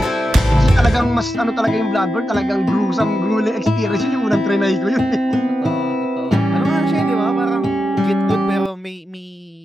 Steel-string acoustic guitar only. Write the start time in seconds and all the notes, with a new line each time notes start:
1.00 A2 E4
1.34 C4
1.67 E3 E4
2.33 E2 C4
2.67 B3
3.00 E3 E4
3.66 A2 E4
4.00 C4
4.32 E3 E4
4.98 E2 C4
5.33 B3
5.65 E3 E4
6.31 A2 E3 G3 C#4 G4
6.65 C#4
6.98 E3 G4
7.63 E2 C#4
7.97 G3
8.29 E3 G4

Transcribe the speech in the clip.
Bloodborne. Kasi talagang mas ano talaga yung Bloodborne, talagang gruesome, grueling experience uh, yun. Yung unang trinay ko yun eh. Totoo, totoo. Ano nga siya, di ba? Parang get good pero may may